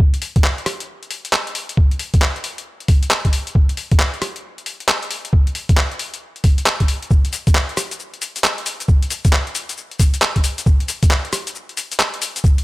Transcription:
0.00 kick loud
0.14 closed hi-hat medium
0.22 open hi-hat loud
0.36 kick loud
0.36 closed hi-hat medium
0.44 clap loud
0.58 closed hi-hat soft
0.66 cross-stick medium
0.66 open hi-hat loud
0.80 closed hi-hat medium
1.03 closed hi-hat soft
1.11 open hi-hat loud
1.25 closed hi-hat medium
1.33 clap loud
1.47 closed hi-hat medium
1.55 open hi-hat loud
1.69 closed hi-hat medium
1.77 kick loud
1.91 closed hi-hat medium
1.99 open hi-hat loud
2.14 kick loud
2.14 closed hi-hat medium
2.22 clap loud
2.36 closed hi-hat soft
2.44 open hi-hat medium
2.58 closed hi-hat medium
2.80 closed hi-hat soft
2.88 kick loud
2.88 open hi-hat loud
3.03 closed hi-hat medium
3.11 clap loud
3.25 kick medium
3.25 closed hi-hat soft
3.33 open hi-hat loud
3.47 closed hi-hat medium
3.55 kick loud
3.69 closed hi-hat medium
3.77 open hi-hat loud
3.91 kick loud
3.91 closed hi-hat medium
3.99 clap loud
4.14 closed hi-hat soft
4.22 cross-stick medium
4.22 open hi-hat medium
4.36 closed hi-hat medium
4.58 closed hi-hat soft
4.66 open hi-hat loud
4.80 closed hi-hat medium
4.88 clap loud
5.03 closed hi-hat soft
5.11 open hi-hat medium
5.25 closed hi-hat medium
5.33 kick loud
5.47 closed hi-hat medium
5.55 open hi-hat loud
5.69 kick loud
5.69 closed hi-hat medium
5.77 clap loud
5.91 closed hi-hat soft
5.99 open hi-hat medium
6.14 closed hi-hat medium
6.36 closed hi-hat soft
6.44 kick loud
6.44 open hi-hat loud
6.58 closed hi-hat medium
6.66 clap loud
6.80 kick medium
6.80 closed hi-hat soft
6.88 open hi-hat medium
7.03 closed hi-hat medium
7.10 kick loud
7.10 shaker soft
7.25 closed hi-hat medium
7.33 open hi-hat loud
7.33 shaker medium
7.47 kick loud
7.47 closed hi-hat medium
7.47 shaker soft
7.55 clap loud
7.55 shaker soft
7.69 closed hi-hat soft
7.77 cross-stick medium
7.77 open hi-hat medium
7.77 shaker medium
7.91 closed hi-hat medium
7.91 shaker soft
7.99 shaker soft
8.14 closed hi-hat soft
8.22 open hi-hat loud
8.22 shaker medium
8.36 closed hi-hat medium
8.36 shaker soft
8.44 clap loud
8.44 shaker soft
8.58 closed hi-hat medium
8.66 open hi-hat medium
8.66 shaker medium
8.80 closed hi-hat medium
8.80 shaker soft
8.88 kick loud
8.88 shaker soft
9.03 closed hi-hat medium
9.10 open hi-hat loud
9.10 shaker medium
9.25 kick loud
9.25 closed hi-hat medium
9.25 shaker soft
9.33 clap loud
9.33 shaker soft
9.47 closed hi-hat soft
9.55 open hi-hat medium
9.55 shaker medium
9.69 closed hi-hat medium
9.69 shaker soft
9.77 shaker soft
9.91 closed hi-hat soft
10.00 kick loud
10.00 open hi-hat loud
10.00 shaker medium
10.14 closed hi-hat medium
10.14 shaker soft
10.22 clap loud
10.22 shaker soft
10.36 kick medium
10.36 closed hi-hat medium
10.44 open hi-hat medium
10.44 shaker medium
10.58 closed hi-hat medium
10.58 shaker soft
10.66 kick loud
10.66 shaker soft
10.80 closed hi-hat medium
10.88 open hi-hat loud
10.88 shaker medium
11.03 kick loud
11.03 closed hi-hat medium
11.03 shaker soft
11.11 clap loud
11.11 shaker soft
11.25 closed hi-hat soft
11.33 cross-stick medium
11.33 open hi-hat loud
11.33 shaker medium
11.47 closed hi-hat medium
11.47 shaker soft
11.55 shaker soft
11.69 closed hi-hat soft
11.77 open hi-hat loud
11.77 shaker medium
11.92 closed hi-hat medium
11.92 shaker soft
11.99 clap loud
11.99 shaker soft
12.14 closed hi-hat medium
12.22 open hi-hat loud
12.22 shaker medium
12.36 closed hi-hat medium
12.36 shaker soft
12.44 kick loud
12.44 shaker soft
12.58 closed hi-hat medium

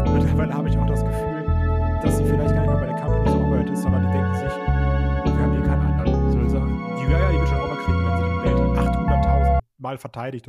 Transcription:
0.00 3.21 A4 medium
0.00 0.25 C#5 medium
0.05 0.39 E1 loud
0.05 1.37 E3 medium
0.05 1.37 A3 medium
0.05 1.37 B3 medium
0.05 1.37 D4 medium
0.05 1.38 A4 medium
0.05 3.22 E5 medium
0.05 6.01 A5 loud
0.68 1.16 A1 medium
1.26 muted fingered electric bass stroke soft
1.48 1.96 E1 medium
2.05 2.39 F#1 medium
2.05 3.04 E3 medium
2.05 3.05 A3 medium
2.05 3.05 B3 medium
2.05 3.05 D4 medium
2.05 2.13 G#4 medium
2.13 3.09 A4 medium
2.46 2.79 F#1 medium
2.46 2.66 E5 medium
2.68 3.05 D5 medium
3.08 3.26 A1 medium
3.08 3.45 B4 medium
3.25 3.59 D2 medium
3.25 4.57 F#3 medium
3.25 4.57 A3 medium
3.25 4.57 C#4 medium
3.25 4.57 D4 medium
3.25 4.58 A4 medium
3.25 6.03 C#5 medium
3.25 6.03 F#5 medium
3.88 4.36 F#2 medium
4.46 muted fingered electric bass stroke soft
4.68 5.16 C#2 medium
5.25 5.59 D2 medium
5.25 6.05 F#3 medium
5.25 6.06 A3 medium
5.25 6.05 C#4 medium
5.25 6.06 D4 medium
5.25 6.06 A4 medium
5.66 5.99 D2 medium
6.05 6.72 C#2 medium
6.05 7.37 F3 medium
6.05 7.37 G#3 medium
6.05 7.37 B3 medium
6.05 7.37 C#4 medium
6.05 6.13 G4 medium
6.05 9.60 B4 medium
6.05 9.60 F5 medium
6.05 9.60 C#6 medium
6.14 7.41 G#4 medium
7.08 7.56 C#2 medium
7.66 muted fingered electric bass stroke soft
7.88 8.36 F2 medium
8.45 8.97 B1 medium
8.45 9.45 F3 medium
8.45 9.45 G#3 medium
8.45 9.45 B3 medium
8.45 9.45 C#4 medium
8.45 9.46 B4 medium
8.45 8.83 C#5 medium
8.86 9.06 F5 medium
8.86 9.60 F5 loud
9.08 9.23 C#2 medium
9.08 9.60 A5 medium
9.26 9.59 C#2 medium

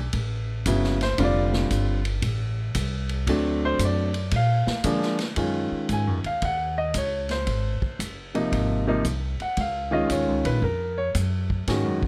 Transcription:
0.00 0.12 B1 medium
0.13 0.64 A1 medium
0.13 kick soft
0.13 ride medium
0.66 1.17 G1 medium
0.66 0.97 C#3 medium
0.66 0.97 F#3 medium
0.66 0.98 B3 medium
0.66 0.98 E4 medium
0.66 kick soft
0.66 hi-hat pedal medium
0.66 ride medium
0.84 snare soft
1.01 1.19 C5 medium
1.01 snare soft
1.01 ride soft
1.18 1.69 F1 medium
1.18 1.98 D3 medium
1.18 1.99 G3 medium
1.18 1.99 C4 medium
1.18 1.99 F4 medium
1.18 kick soft
1.18 ride medium
1.24 1.43 D5 medium
1.53 snare medium
1.71 2.21 G1 medium
1.71 kick soft
1.71 hi-hat pedal medium
1.71 ride medium
2.05 ride soft
2.22 2.73 A1 medium
2.22 kick soft
2.22 ride medium
2.75 3.26 C2 medium
2.75 kick soft
2.75 hi-hat pedal soft
2.75 ride medium
3.09 ride soft
3.27 3.78 D2 medium
3.27 4.08 F#3 medium
3.27 4.09 A3 medium
3.27 4.09 C4 medium
3.27 4.09 D4 medium
3.27 kick soft
3.27 ride medium
3.65 3.81 C5 medium
3.79 4.30 F#2 medium
3.79 kick soft
3.79 hi-hat pedal medium
3.79 ride medium
3.85 4.31 D5 medium
4.14 ride soft
4.31 4.65 A#2 medium
4.31 kick soft
4.31 ride medium
4.36 5.18 F5 medium
4.67 muted upright bass stroke soft
4.67 snare medium
4.84 5.35 D3 medium
4.84 5.16 F3 medium
4.84 5.16 G#3 medium
4.84 5.16 A#3 medium
4.84 5.16 D4 medium
4.84 kick soft
4.84 hi-hat pedal medium
4.84 ride medium
5.02 snare soft
5.19 snare soft
5.19 ride soft
5.36 5.69 F#2 medium
5.36 6.17 D#3 medium
5.36 6.17 G#3 soft
5.36 6.18 C#4 soft
5.36 6.18 F4 medium
5.36 kick soft
5.36 ride medium
5.72 muted upright bass stroke soft
5.89 6.07 G#2 medium
5.89 6.25 G#5 medium
5.89 kick soft
5.89 hi-hat pedal medium
5.89 ride medium
6.07 6.24 F#2 medium
6.24 6.41 D#2 medium
6.24 6.43 F5 medium
6.24 ride soft
6.42 6.93 D#2 medium
6.42 6.78 F#5 medium
6.42 kick soft
6.42 ride medium
6.78 6.95 D#5 medium
6.94 7.45 C#2 medium
6.94 7.30 C#5 medium
6.94 kick soft
6.94 hi-hat pedal medium
6.94 ride medium
7.29 7.96 C5 medium
7.29 snare soft
7.29 ride soft
7.47 7.79 G#1 medium
7.47 kick soft
7.47 ride medium
7.82 muted upright bass stroke soft
7.82 kick soft
7.99 8.50 F#1 medium
7.99 kick soft
7.99 hi-hat pedal medium
7.99 ride medium
8.34 8.84 C3 medium
8.34 8.84 F3 medium
8.34 8.84 A#3 medium
8.34 8.84 D#4 medium
8.34 ride soft
8.52 9.03 G#1 medium
8.52 kick soft
8.52 ride medium
8.87 9.03 C3 medium
8.87 9.04 F3 medium
8.87 9.03 A#3 medium
8.87 9.04 D#4 medium
9.04 9.37 C2 medium
9.04 kick soft
9.04 hi-hat pedal medium
9.04 ride medium
9.40 9.58 F#5 medium
9.40 muted upright bass stroke soft
9.40 ride soft
9.57 10.08 C#2 medium
9.57 9.93 F5 medium
9.57 kick soft
9.57 ride medium
9.91 10.58 D#3 medium
9.91 10.59 G#3 medium
9.91 10.59 C#4 medium
9.91 10.59 F4 medium
9.91 10.10 D#5 medium
10.10 10.27 D#2 medium
10.10 10.45 C#5 medium
10.10 kick soft
10.10 hi-hat pedal medium
10.10 ride medium
10.27 10.44 C#2 medium
10.45 10.61 A#1 medium
10.45 10.62 B4 medium
10.45 ride medium
10.62 11.13 F2 medium
10.62 10.97 A#4 medium
10.62 kick soft
10.98 11.08 C#5 medium
11.15 11.66 F#2 medium
11.15 kick soft
11.15 hi-hat pedal medium
11.15 ride medium
11.50 kick soft
11.67 11.84 G#2 medium
11.67 11.99 D#3 medium
11.67 11.99 G#3 medium
11.67 11.99 C#4 medium
11.67 12.00 F#4 medium
11.67 kick soft
11.67 snare soft
11.67 ride medium
11.84 12.01 F#2 medium
12.02 12.07 D#2 medium
12.02 kick medium

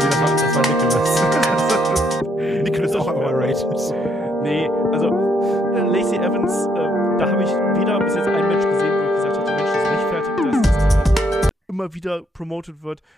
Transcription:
0.00 2.18 D#3 medium
0.00 2.18 A#3 medium
0.00 2.18 F4 medium
0.00 0.11 G4 loud
0.00 2.18 G4 medium
0.00 1.31 A#4 loud
0.00 1.05 A#5 loud
0.00 open hi-hat soft
0.00 shaker soft
0.10 0.49 D#3 medium
0.10 0.49 A#3 medium
0.10 0.37 G4 loud
0.10 0.49 G4 loud
0.10 open hi-hat medium
0.10 shaker soft
0.27 open hi-hat soft
0.27 shaker soft
0.37 1.16 G4 loud
0.37 shaker medium
0.51 2.18 D#3 loud
0.51 2.19 A#3 loud
0.51 2.20 C5 loud
0.51 open hi-hat soft
0.51 shaker soft
0.64 finger snap medium
0.64 open hi-hat medium
0.64 shaker soft
0.80 open hi-hat soft
0.80 shaker soft
0.91 shaker medium
1.05 1.42 A#5 loud
1.05 open hi-hat soft
1.05 shaker soft
1.16 1.68 G4 loud
1.16 open hi-hat medium
1.16 shaker soft
1.32 3.22 A#4 medium
1.32 open hi-hat soft
1.32 shaker soft
1.43 2.10 A#5 medium
1.43 finger snap medium
1.43 shaker medium
1.58 3.36 D#5 medium
1.58 open hi-hat soft
1.58 shaker soft
1.68 2.21 G4 medium
1.68 open hi-hat medium
1.68 shaker soft
1.85 open hi-hat soft
1.85 shaker soft
1.96 udu medium
1.96 shaker medium
2.10 3.22 A#5 medium
2.10 open hi-hat soft
2.10 shaker soft
2.20 6.39 G3 medium
2.20 10.07 G3 medium
2.20 6.40 A#3 medium
2.20 10.07 A#3 medium
2.20 10.07 D4 medium
2.20 2.97 G4 medium
2.20 6.41 A#4 medium
2.20 10.07 A5 medium
2.89 4.21 G5 medium
3.01 3.26 G4 medium
3.01 4.05 C5 medium
3.16 4.47 A4 medium
3.27 3.53 G4 medium
3.53 4.32 G4 medium
4.05 4.81 A#4 medium
4.21 5.52 G5 medium
4.32 4.58 G4 medium
4.47 5.78 A4 medium
4.59 4.84 G4 medium
4.85 5.63 G4 medium
4.85 5.11 A4 medium
5.11 5.82 G4 medium
5.53 6.84 G5 medium
5.64 5.90 G4 medium
5.79 6.13 F4 medium
5.79 7.10 A4 medium
5.90 6.16 G4 medium
6.16 6.95 G4 medium
6.41 10.10 G3 medium
6.41 10.11 A#3 medium
6.41 6.98 G4 medium
6.45 10.12 A4 medium
6.84 8.15 G5 medium
6.95 7.18 F4 medium
6.95 7.21 G4 medium
7.11 8.42 A4 medium
7.22 7.48 G4 medium
7.22 7.71 C5 loud
7.48 8.26 G4 medium
8.01 8.28 A#4 loud
8.16 9.47 G5 medium
8.27 8.53 G4 medium
8.27 10.07 G4 medium
8.42 9.73 A4 medium
8.53 8.79 G4 medium
8.79 9.58 G4 medium
9.47 11.03 G5 medium
9.58 9.84 G4 medium
9.74 11.49 A4 medium
9.85 10.63 G4 loud
10.38 high tom medium
10.53 mid tom medium
10.62 10.99 G1 loud
10.62 11.01 G3 medium
10.62 11.49 G3 medium
10.62 11.02 A#3 medium
10.62 11.49 A#3 medium
10.62 11.49 D4 medium
10.62 11.42 G4 medium
10.62 11.02 A4 loud
10.62 11.49 A5 medium
10.62 kick loud
10.62 open hi-hat medium
10.62 shaker soft
10.79 shaker soft
10.90 udu medium
10.90 shaker medium
11.03 11.13 G1 medium
11.03 11.49 G3 medium
11.03 11.49 A#3 medium
11.03 kick loud
11.03 open hi-hat soft
11.03 shaker soft
11.07 11.49 G4 medium
11.17 11.49 A4 medium
11.17 finger snap medium
11.17 open hi-hat medium
11.17 shaker soft
11.32 11.49 G5 loud
11.32 shaker soft
11.43 11.49 G1 medium
11.43 11.49 G4 loud
11.43 kick loud
11.43 shaker medium

